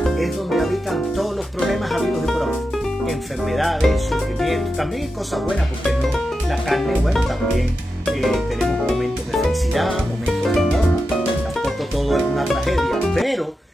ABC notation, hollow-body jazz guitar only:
X:1
M:4/4
L:1/8
Q:"Swing" 1/4=217
K:Fm
V:1 name="Hollow-body jazz guitar"
c3 B G3 z | z3 c2 B G2 | B3 A G3 z | z3 c2 B c F- |
F6 z2 | z2 d c B A F2 | G2 z B c3 z | z2 d c B A F2 |
^F2 z =A =B3 z | z2 B c =d =e2 z | e d2 B c2 z2 | z2 d c B A G z |]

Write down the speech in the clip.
es donde habitan todos los problemas habidos y por haber. Enfermedades, sufrimientos, también hay cosas buenas, porque no, la carne, bueno, también eh, tenemos momentos de felicidad, momentos de amor, ¿no? Tampoco todo es una tragedia, pero